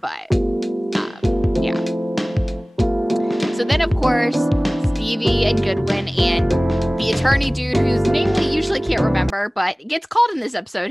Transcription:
0.30 1.04 G3 medium
0.30 1.04 A3 medium
0.30 1.04 B3 medium
0.30 1.05 F4 medium
0.30 kick loud
0.30 closed hi-hat loud
0.62 closed hi-hat medium
0.93 snare loud
0.93 closed hi-hat medium
1.23 1.55 G3 medium
1.23 1.55 A3 medium
1.23 1.55 B3 medium
1.23 1.55 F4 medium
1.23 kick medium
1.23 closed hi-hat medium
1.44 kick medium
1.55 2.56 F3 medium
1.55 2.57 A3 medium
1.55 2.57 C4 medium
1.55 2.57 E4 loud
1.55 closed hi-hat medium
1.75 snare soft
1.86 closed hi-hat medium
2.18 snare loud
2.18 closed hi-hat medium
2.37 kick medium
2.48 closed hi-hat medium
2.78 3.08 G3 medium
2.78 3.08 A3 medium
2.78 3.08 B3 medium
2.78 3.09 F4 loud
2.78 kick loud
2.78 closed hi-hat loud
3.10 4.03 G3 medium
3.10 4.03 A3 medium
3.10 4.01 B3 medium
3.10 4.04 F4 medium
3.10 closed hi-hat medium
3.31 snare soft
3.40 snare loud
3.40 closed hi-hat medium
3.71 kick medium
3.71 closed hi-hat medium
3.91 kick medium
4.02 4.25 E3 medium
4.02 4.25 B3 medium
4.02 4.25 C4 medium
4.02 4.26 D4 loud
4.02 closed hi-hat medium
4.33 5.20 E3 medium
4.33 5.21 B3 medium
4.33 5.21 C4 medium
4.33 5.21 D4 loud
4.33 closed hi-hat medium
4.52 kick medium
4.65 snare loud
4.65 closed hi-hat loud
4.84 kick medium
4.96 closed hi-hat medium
5.25 5.64 G1 loud
5.25 5.99 G3 medium
5.25 5.99 A3 medium
5.25 5.99 B3 medium
5.25 5.99 F4 loud
5.25 kick loud
5.25 closed hi-hat loud
5.57 closed hi-hat medium
5.77 6.23 F1 medium
5.87 snare loud
5.87 closed hi-hat medium
6.17 6.49 G3 medium
6.17 6.49 A3 medium
6.17 6.50 B3 medium
6.17 6.50 F4 loud
6.17 kick medium
6.17 closed hi-hat medium
6.39 6.48 G1 medium
6.39 kick medium
6.50 6.88 F1 loud
6.50 7.51 F3 medium
6.50 7.52 A3 medium
6.50 7.52 C4 medium
6.50 7.52 E4 medium
6.50 closed hi-hat medium
6.70 snare soft
6.82 closed hi-hat medium
7.00 7.09 E1 medium
7.13 7.36 F1 medium
7.13 snare loud
7.13 closed hi-hat medium
7.32 kick medium
7.43 7.67 D2 medium
7.43 closed hi-hat medium
7.73 8.11 G1 loud
7.73 8.03 G3 medium
7.73 8.03 A3 medium
7.73 8.03 B3 medium
7.73 8.03 F4 loud
7.73 closed hi-hat loud
8.05 8.98 G3 medium
8.05 8.98 A3 medium
8.05 8.96 B3 medium
8.05 8.98 F4 medium
8.05 closed hi-hat medium
8.24 8.70 G1 medium
8.24 snare soft
8.35 snare loud
8.35 closed hi-hat medium
8.67 closed hi-hat medium
8.86 8.95 A1 medium
8.97 9.30 C2 loud
8.97 9.19 E3 medium
8.97 9.20 B3 medium
8.97 9.20 C4 medium
8.97 9.20 D4 loud
8.97 closed hi-hat medium

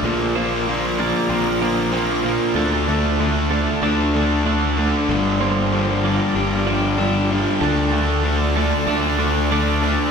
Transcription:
0.00 1.12 A#1 loud
0.00 1.29 D4 medium
0.00 5.07 F4 medium
0.00 2.54 C5 medium
0.00 0.39 D5 medium
0.00 5.07 D5 medium
0.00 2.54 A#5 medium
0.04 0.35 A#2 medium
0.04 0.36 F3 medium
0.04 0.36 A#3 medium
0.36 0.67 A#2 medium
0.36 0.68 F3 medium
0.36 0.68 A#3 medium
0.36 0.99 C5 medium
0.67 0.98 A#2 medium
0.67 1.60 D3 medium
0.67 1.00 F3 medium
0.67 0.99 A#3 medium
0.99 1.28 A#2 medium
0.99 1.29 F3 medium
0.99 1.29 A#3 medium
0.99 1.61 D5 medium
1.29 2.39 A#1 medium
1.29 1.60 A#2 medium
1.29 1.62 F3 medium
1.29 1.62 A#3 medium
1.29 1.92 C4 medium
1.61 1.91 A#2 medium
1.61 2.55 D3 medium
1.61 1.93 F3 medium
1.61 1.93 A#3 medium
1.61 3.83 D5 medium
1.93 2.23 A#2 medium
1.93 2.24 F3 medium
1.93 2.24 A#3 medium
1.93 2.56 C4 medium
2.24 2.54 A#2 medium
2.24 2.55 F3 medium
2.24 2.55 A#3 medium
2.54 3.65 D2 medium
2.54 2.87 D3 medium
2.54 2.88 A3 medium
2.54 2.89 D4 medium
2.54 5.06 A4 medium
2.54 3.20 A4 medium
2.54 5.06 A5 medium
2.88 3.19 D3 medium
2.88 3.19 A3 medium
2.88 3.21 D4 medium
3.20 3.50 D3 medium
3.20 3.51 A3 medium
3.20 3.52 D4 medium
3.51 3.81 D3 medium
3.51 3.82 A3 medium
3.51 3.84 D4 loud
3.51 3.82 A4 medium
3.82 4.92 D2 medium
3.82 4.13 D3 medium
3.82 4.14 A3 medium
3.82 4.15 D4 medium
3.82 4.46 D5 medium
4.14 4.44 D3 medium
4.14 4.44 A3 medium
4.14 4.46 D4 medium
4.45 4.76 D3 medium
4.45 4.77 A3 medium
4.45 4.79 D4 medium
4.45 5.44 D5 medium
4.78 5.08 D3 medium
4.78 5.08 A3 medium
4.78 7.63 D4 medium
5.08 6.18 G1 loud
5.08 5.39 G2 medium
5.08 5.40 D3 medium
5.08 5.40 G3 loud
5.08 7.61 F4 medium
5.08 7.61 A#4 medium
5.08 10.11 D5 medium
5.08 7.61 G5 medium
5.40 5.71 G2 medium
5.40 5.72 D3 medium
5.40 5.73 G3 medium
5.40 6.03 A#3 medium
5.40 6.04 C5 medium
5.72 6.03 G2 medium
5.72 6.04 D3 medium
5.72 6.66 F3 medium
5.72 6.04 G3 medium
6.04 6.34 G2 medium
6.04 6.35 D3 medium
6.04 6.35 G3 loud
6.04 7.29 A#3 medium
6.04 6.67 D5 medium
6.34 7.45 G1 medium
6.34 6.66 G2 medium
6.34 6.66 D3 medium
6.34 6.67 G3 medium
6.34 6.97 D4 medium
6.67 6.97 G2 medium
6.67 6.98 D3 medium
6.67 7.61 F3 medium
6.67 6.98 G3 medium
6.67 8.87 D5 medium
6.98 7.29 G2 medium
6.98 7.30 D3 medium
6.98 7.30 G3 medium
6.98 8.88 D4 medium
7.30 7.60 G2 medium
7.30 7.61 D3 medium
7.30 7.61 G3 medium
7.30 7.62 A#3 medium
7.61 8.71 D2 loud
7.61 7.92 D3 medium
7.61 7.92 A3 loud
7.61 7.94 D4 loud
7.61 10.11 F4 medium
7.61 8.25 A4 medium
7.61 10.11 A4 medium
7.61 10.11 A5 medium
7.93 8.22 D3 medium
7.93 8.23 A3 medium
7.93 8.25 D4 medium
8.24 8.55 D3 medium
8.24 8.56 A3 medium
8.24 8.57 D4 medium
8.56 8.86 D3 medium
8.56 8.87 A3 medium
8.56 8.88 D4 loud
8.56 8.87 A4 medium
8.87 9.97 D2 medium
8.87 9.17 D3 medium
8.87 9.18 A3 medium
8.87 9.19 D4 medium
8.87 9.52 D5 medium
9.18 9.50 D3 medium
9.18 9.51 A3 medium
9.18 9.52 D4 medium
9.51 9.82 D3 medium
9.51 9.82 A3 medium
9.51 9.84 D4 medium
9.51 10.11 D5 medium
9.83 10.11 D3 medium
9.83 10.11 A3 medium
9.83 10.11 D4 medium

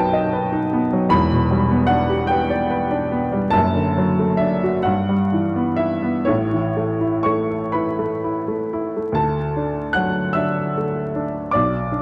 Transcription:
0.00 1.09 B1 medium
0.00 1.15 F#2 medium
0.00 0.93 F#3 medium
0.00 0.73 B3 medium
0.00 0.52 D#4 medium
0.00 1.15 F#4 medium
0.00 0.25 B4 medium
0.00 1.15 G5 loud
0.00 1.11 A5 loud
0.00 1.10 B5 loud
0.13 0.45 D#5 medium
0.33 0.65 B4 medium
0.52 0.85 D#4 medium
0.73 1.05 B3 medium
0.93 1.13 F#3 medium
1.09 3.50 E1 medium
1.09 3.49 E2 medium
1.09 1.89 B5 loud
1.32 1.63 B2 medium
1.51 1.82 G3 medium
1.71 2.03 B3 medium
1.87 2.22 D4 medium
1.87 2.29 F#5 loud
2.09 2.42 G4 medium
2.27 2.63 B4 medium
2.27 3.53 G5 loud
2.50 2.83 D5 medium
2.70 3.04 B4 medium
2.91 3.25 D4 medium
3.12 3.46 B3 medium
3.32 3.54 G3 medium
3.50 4.82 F#1 medium
3.50 4.82 F#2 medium
3.50 4.40 A5 loud
3.75 4.10 D3 medium
3.98 4.33 F#3 medium
4.19 4.55 A3 medium
4.37 4.77 D4 medium
4.37 4.85 E5 medium
4.63 4.87 F#4 medium
4.83 6.24 G2 medium
4.83 5.78 F#5 medium
5.09 5.47 G3 medium
5.32 5.70 E3 medium
5.56 5.94 B3 medium
5.76 6.18 E4 medium
5.76 6.27 E5 medium
6.02 6.28 B3 medium
6.25 9.12 A1 medium
6.25 9.13 A2 medium
6.25 7.23 C#5 medium
6.52 6.92 E3 soft
6.77 7.17 A3 medium
7.01 7.41 E4 medium
7.23 7.66 A3 medium
7.23 7.71 C#5 medium
7.23 7.74 C#6 medium
7.51 7.90 A4 soft
7.72 8.14 E4 medium
7.72 9.12 B4 medium
7.72 9.15 B5 medium
7.99 8.38 A3 medium
8.24 8.63 E4 medium
8.48 8.87 A3 medium
8.73 9.09 E4 medium
8.97 9.17 A3 soft
9.12 11.47 D2 medium
9.12 9.95 A5 medium
9.17 9.92 A4 medium
9.56 10.20 D4 medium
9.93 10.60 F#3 soft
9.93 10.32 F#5 medium
9.93 10.35 F#6 medium
10.33 11.00 D4 medium
10.33 11.49 E5 medium
10.33 11.52 E6 medium
10.77 11.39 A3 medium
11.16 11.54 D4 medium
11.51 12.01 B1 medium
11.51 12.01 D5 medium
11.51 12.01 D6 medium
11.92 12.01 D4 medium

